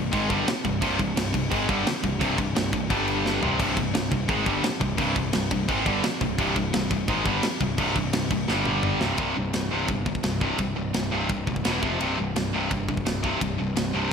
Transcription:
Already playing: C1
0.11 G#1 G#2 D#3 G#3, kick, crash
0.29 G1 G2 D3 G3, kick, crash
0.48 muted distorted electric guitar stroke, muted picked electric bass stroke, snare, crash
0.65 C1 C2 G2, kick, crash
0.81 C1 C2 G2 C3, kick, crash
0.99 C1 C2 G2, kick, crash
1.16 C1 C2 G2, snare, crash
1.34 C1 C2 G2, kick, crash
1.51 G#1 G#2 D#3 G#3, kick, crash
1.69 G1 G2 D3 G3, kick, crash
1.86 muted distorted electric guitar stroke, muted picked electric bass stroke, snare, crash
2.04 C1 C2 G2, kick, crash
2.20 C1 C2 G2 C3, kick, crash
2.38 C1 C2 G2, kick, crash
2.55 C1 C2 G2, snare, crash
2.73 C1 C2 G2, kick, crash
2.90 G1 G2 D3 G3, kick, crash
3.08 crash
3.26 snare
3.42 C1 C2 G2 C3, floor tom
3.59 C1 C2 G2 C3, kick, crash
3.77 C1 C2 G2, kick, crash
3.94 C1 C2 G2, snare, crash
4.11 C1 C2 G2, kick, crash
4.28 G#1 G#2 D#3 G#3, kick, crash
4.45 G1 G2 D3 G3, kick, crash
4.63 muted distorted electric guitar stroke, muted picked electric bass stroke, snare, crash
4.80 C1 C2 G2, kick, crash
4.97 C1 C2 G2 C3, kick, crash
5.16 C1 C2 G2, kick, crash
5.33 C1 C2 G2, snare, crash
5.51 C1 C2 G2, kick, crash
5.68 G#1 G#2 D#3 G#3, kick, crash
5.85 G1 G2 D3 G3, kick, crash
6.03 muted distorted electric guitar stroke, muted picked electric bass stroke, snare, crash
6.21 C1 C2 G2, kick, crash
6.38 C1 C2 G2 C3, kick, crash
6.56 C1 C2 G2, kick, crash
6.73 C1 C2 G2, snare, crash
6.91 C1 C2 G2, kick, crash
7.08 G#1 G#2 D#3 G#3, kick, crash
7.25 G1 G2 D3 G3, kick, crash
7.43 muted distorted electric guitar stroke, muted picked electric bass stroke, snare, crash
7.60 C1 C2 G2, kick, crash
7.78 C1 C2 G2 C3, kick, crash
7.96 C1 C2 G2, kick, crash
8.13 C1 C2 G2, snare, crash
8.31 C1 C2 G2, kick, crash
8.48 G1 G2 D3 G3, snare
8.65 mid tom
8.83 mid tom
9.01 C1 C2 G2 C3, snare
9.18 C1 C2 G2 C3, kick, ride bell
9.36 C1 C2 G2
9.54 C1 C2 G2, snare, ride bell
9.71 C1 C2 G2 C3
9.88 G1 C2 G2, kick, ride bell
10.06 C2 G2, kick
10.15 kick
10.23 C1 C2 G2, snare, ride bell
10.41 C2 G2 C3, kick
10.58 C1 C2 G2, kick, ride bell
10.76 C1 C2 G2
10.94 C1 C2 G2, snare, ride bell
11.11 C1 C2 G2 C3
11.29 C1 C2 G2, kick, ride bell
11.47 C#1 C2 G2, kick
11.56 kick
11.65 E1 E2 B2 E3, snare, ride bell
11.83 F1 F2 C3 F3, kick
12.00 C1 C2 G2 C3, ride bell
12.18 C1 C2 G2
12.36 C1 C2 G2, snare, ride bell
12.53 C1 C2 G2 C3
12.71 G1 C2 G2, kick, ride bell
12.88 C2 G2, kick
12.97 kick
13.06 C1 C2 G2, snare, ride bell
13.23 C2 G2 C3, kick
13.41 C1 C2 G2, kick, ride bell
13.58 C1 C2 G2
13.76 C1 C2 G2, snare, ride bell
13.93 C1 C2 G2 C3

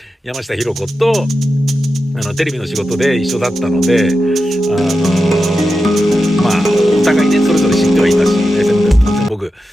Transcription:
0.34 C#3 A3 G#4, shaker
0.61 shaker
0.76 shaker
0.88 shaker
1.14 shaker
1.30 shaker
1.42 shaker
1.68 shaker
1.84 shaker
1.95 shaker
2.22 shaker
2.37 shaker
2.49 F#3 C4, shaker
2.76 shaker
2.91 shaker
3.02 shaker
3.29 shaker
3.44 shaker
3.56 shaker
3.83 shaker
3.98 shaker
4.09 shaker
4.36 shaker
4.51 shaker
4.63 E3, shaker
4.78 C4
4.90 shaker
5.05 F#3, shaker
5.17 shaker
5.32 G#4
5.43 shaker
5.58 D#4, shaker
5.70 shaker
5.85 G#3
5.97 shaker
6.12 C4, shaker
6.23 shaker
6.38 F#3
6.50 shaker
6.65 G#4, shaker
6.77 F#3 C4, shaker
6.92 D#4
7.04 shaker
7.19 G#3, shaker
7.31 shaker
7.45 C4
7.57 shaker
7.72 F#3, shaker
7.84 shaker
7.99 G#4
8.11 shaker
8.26 G#3, shaker
8.91 A1 C#3 G#4, kick, open hi-hat, shaker
9.06 G#3, shaker

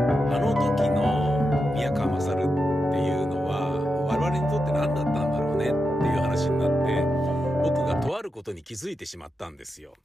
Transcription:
Already playing: B1 B2 B4 D5 G5 B5
0.09 C#2 F5
0.19 B4
0.31 D5 F5
0.44 G#2
0.56 D4 B5
0.68 B4
0.79 D4 D5 F5
0.91 G#2
1.03 D2 F#5
1.15 A4
1.27 C#5 F#5
1.40 A2
1.52 C#2 F5
1.65 B4
1.77 C#5 F5
1.91 G#2
2.04 F#2 F#5
2.18 A4
2.31 C#5 F#5
2.44 C#3
2.57 C#4 A5
2.70 A4
2.83 C#5 F#5
2.96 C#3
3.08 C#3 F#5
3.21 A4
3.34 C#5 F#5
3.46 C#3
3.59 C#4 A5
3.72 A4
3.85 C#5 F#5
3.98 C#3
4.10 D2 A5
4.26 F5
4.42 D5
4.58 C5
4.70 D4
4.75 D5
4.90 D4 A5
5.06 A2 F5
5.22 D5
5.38 A4
5.54 G4
5.66 D4 D5
5.85 A5
5.90 D4
6.00 F1 F2 A5
6.17 D5
6.33 A4
6.49 G4
6.61 D4 D5
6.81 A5
6.85 D4
6.96 F2 D5
7.12 A5
7.28 D5
7.44 C5
7.55 D4
7.60 D5
7.75 A5
7.80 D4
7.92 A#1 F5

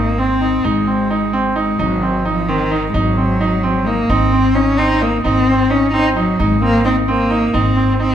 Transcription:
Already playing: G#1 A#3 D#4
0.18 C4
0.41 D#4
0.64 G#1 G#3 D#4
0.87 C4
1.10 D#4
1.33 C4
1.56 G#3 D#4
1.79 G#1 F#3 D#4
2.02 C4
2.25 F3 D#4
2.49 D#3 C4
2.71 D#4
2.89 G#3
2.94 G#1 F#3 D#4
3.17 C4
3.41 D#4
3.63 C4
3.86 A#3 D#4
4.09 G#1 C4 D#4
4.33 C4
4.54 C#4 D#4
4.78 C4 D#4
5.01 A#3 D#4
5.24 G#1 C4 D#4
5.47 C4
5.70 C#4 D#4
5.93 C4 D#4
6.16 F#3 D#4
6.39 G#1 G#3 D#4
6.62 A#3 C4
6.85 C4 D#4
7.08 A#3 C4
7.31 D#4
7.54 G#1 C4 D#4
7.77 C4
8.00 C4 D#4

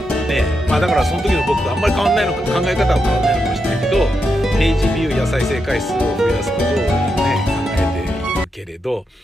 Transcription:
0.00 F#4
0.10 C#2 B2 F#3 A3 D#4 F#4 A4
0.29 C#5
0.39 D#2 B2 F#3 A3 D#4 F#4 D#5
0.67 F#2 B2 F#3 A3 D#4 F#4
0.88 F#5
0.98 E2 E3 B3 D4 G4 G5
1.18 F#5
1.27 D2 E3 B3 D4 G4 A5
1.47 A#5
1.56 F#2 E3 B3 D4 G4 B5
1.77 A5
1.86 E2 E3 B3 D4 G4 G5
2.05 F5
2.16 D2 D3 A3 C4 F#4 A4 F#5
2.34 A4, muted upright bass stroke
2.44 C2 D3 A3 C4 F#4 A4 C5
2.63 E5
2.75 B1 D3 A3 C4 F#4 A4 F#5
2.96 G5
3.04 A1 D3 A3 C4 F#4 A4 F#5
3.23 F5
3.33 G1 G3 B3 E4 G4 E5
3.45 F#5
3.52 E5, muted upright bass stroke
3.64 E1 G3 B3 E4 G4 D5
3.83 C#5
3.93 F#1 G3 B3 E4 G4 B4
4.13 D4
4.22 G1 G3 B3 E4 G4
4.44 B4
4.51 F#1 C3 E3 A3 E4 F#4 A4
4.81 A1 C3 E3 A3 E4 F#4
5.10 B1 B2 F#3 A3 D#4 F#4
5.39 D#2 B2 F#3 A3 D#4 F#4
5.69 E2 E3 B3 D4 G4
5.89 F#4
6.00 F#2 E3 B3 D4 G4
6.19 A#4
6.29 G2 E3 B3 D4 G4 B4
6.47 C#5, muted upright bass stroke
6.58 E2 E3 B3 D4 G4 D5
6.76 E5
6.87 F#2 C#3 E3 A#3 C#4 F#4 F#5
7.08 G5
7.16 G2 C#3 E3 A#3 C#4 F#4 A#5
7.36 B5
7.46 A2 E3 G3 C#4 E4 A4 A5
7.66 E5
7.75 E2 E3 G3 C#4 E4 A4
8.05 D2 D3 F#3 A3 C#4 F#4
8.24 C#6, muted upright bass stroke
8.35 C#2 D3 F#3 A3 C#4 F#4 B5

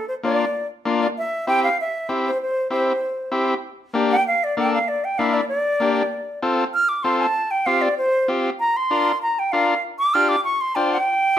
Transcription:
0.08 C5
0.23 A#3 D4 F4 D5
0.86 A#3 D4 F4
1.02 D5
1.18 E5
1.47 C4 E4 G4 G5
1.64 F5
1.81 E5
2.09 C4 E4 G4
2.27 C5
2.42 C5
2.70 C4 E4 G4 C5
3.32 C4 E4 G4
3.94 A#3 D4 G4
4.11 G5
4.27 F5
4.44 D5
4.57 A#3 D4 A4 G5
4.74 F5
4.88 D5
5.04 G5
5.18 A#3 D4 E4 F5
5.34 D5
5.48 D5
5.80 A#3 D4 G4
6.43 C4 F4 A4
6.74 F6
6.89 D6
7.03 C4 F4 A4 C6
7.19 A5
7.51 G5
7.66 C4 F4 G4 F5
7.82 D5
7.98 C5
8.28 C4 F4 G4
8.60 A#5
8.77 C6
8.91 D4 F4 A#4
9.22 A#5
9.39 G5
9.52 D4 F4 A#4 F5
9.99 D6
10.14 D4 F4 G4 F6
10.29 D6
10.44 C#6
10.61 C6
10.75 D4 F4 C5 G5
10.93 G5

